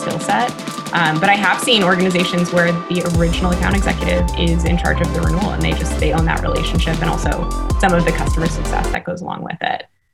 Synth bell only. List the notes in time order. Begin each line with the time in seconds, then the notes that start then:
0.40 D6
0.78 D6
1.16 D6
1.54 D6
1.62 D6
1.73 D6
1.81 D6
1.92 D6
2.00 D6
2.11 D6
2.19 D6
2.30 D6
2.38 D6
2.49 D6
2.57 D6
2.68 D6
3.44 D6
3.52 D6
3.71 D6
4.19 A5
4.66 G5
4.76 G5
4.95 C6
5.04 C6
5.23 C6
5.33 C6
6.47 D6
6.56 D6
6.75 D6
7.23 A5
7.42 D6
7.70 C6
7.80 C6
7.99 C6
8.27 C6
8.37 C6